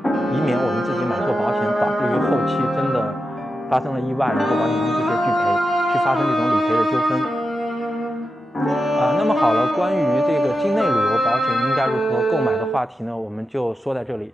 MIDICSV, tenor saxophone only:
0, 0, Header, 1, 2, 480
1, 0, Start_track
1, 0, Tempo, 1065719
1, 17, Time_signature, 4, 2, 24, 8
1, 5752, End_track
2, 0, Start_track
2, 0, Title_t, "Tenor saxophone"
2, 0, Program_c, 0, 66
2, 55, Note_on_c, 0, 53, 73
2, 539, Note_on_c, 0, 56, 76
2, 546, Note_off_c, 0, 53, 0
2, 1007, Note_on_c, 0, 60, 68
2, 1014, Note_off_c, 0, 56, 0
2, 1476, Note_off_c, 0, 60, 0
2, 1975, Note_on_c, 0, 63, 81
2, 2287, Note_on_c, 0, 65, 85
2, 2294, Note_off_c, 0, 63, 0
2, 2771, Note_on_c, 0, 63, 80
2, 2777, Note_off_c, 0, 65, 0
2, 3265, Note_on_c, 0, 58, 64
2, 3272, Note_off_c, 0, 63, 0
2, 3724, Note_off_c, 0, 58, 0
2, 3906, Note_on_c, 0, 62, 84
2, 4220, Note_on_c, 0, 63, 87
2, 4227, Note_off_c, 0, 62, 0
2, 4363, Note_off_c, 0, 63, 0
2, 4381, Note_on_c, 0, 62, 89
2, 4864, Note_on_c, 0, 60, 82
2, 4871, Note_off_c, 0, 62, 0
2, 5341, Note_on_c, 0, 57, 75
2, 5348, Note_off_c, 0, 60, 0
2, 5719, Note_off_c, 0, 57, 0
2, 5752, End_track
0, 0, End_of_file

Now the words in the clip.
以免我们自己买错保险，导致于后期真的发生了意外以后，保险公司却拒赔，去发生这种理赔的纠纷。啊，那么好了，关于这个境内旅游保险应该如何购买的话题呢，我们就说在这里。